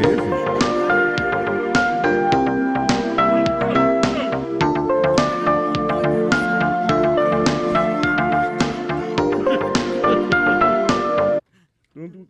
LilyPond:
<<
  \new Staff \with { instrumentName = "Soft synth lead" } { \time 4/4 \key d \minor \tempo 4 = 105 bes'8 c''8 d''8 f''4. f''8 g''8~ | g''4. e''4 e''4 r8 | a'8 c''8 d''8 d''4. f''4 | e''8 d''4 e''8 f''4. r8 |
bes'8 c''4 d''8 f''8 e''8 d''4 | }
  \new Staff \with { instrumentName = "FM electric piano" } { \time 4/4 \key d \minor <d' f' g' bes'>2.~ <d' f' g' bes'>8 <d' f' g' bes'>8 | <c' e' g' bes'>2~ <c' e' g' bes'>8 <c' e' g' bes'>4. | <d' f' a'>1 | <d' f' a'>1 |
<d' f' g' bes'>1 | }
  \new Staff \with { instrumentName = "String machine" } { \clef bass \time 4/4 \key d \minor <d g bes f'>1 | <c g bes e'>1 | <d f a f'>1~ | <d f a f'>1 |
<d g bes f'>1 | }
  \new Staff \with { instrumentName = "FM bass" } { \clef bass \time 4/4 \key d \minor g,,16 g,,16 r16 g,,16 g,,16 r16 g,,16 r8 g,,16 g,,16 r16 g,,16 r16 g,,16 r16 | c,16 c,16 r16 c,16 c,16 r16 c,16 r8 c,16 c,16 r16 c,16 r16 c,16 r16 | d,16 d,16 r16 d,16 d,16 r16 d,16 r8 d,16 d,16 r16 d,16 r16 d,16 r16 | d,16 d,16 r16 d,16 d,16 r16 d,16 r8 d,16 d,16 r16 d,16 r16 d,16 r16 |
g,,16 g,,16 r16 g,,16 g,,16 r16 g,,16 r8 g,,16 g,,16 r16 g,,16 r16 g,,16 r16 | }
  \new DrumStaff \with { instrumentName = "Drums" } \drummode { \time 4/4 bd4 <bd sn>4 bd4 <bd sn>4 | bd4 <bd sn>4 bd4 <bd sn>4 | bd4 <bd sn>4 bd4 <bd sn>4 | bd4 <bd sn>4 bd4 <bd sn>4 |
bd4 <bd sn>4 bd4 <bd sn>4 | }
>>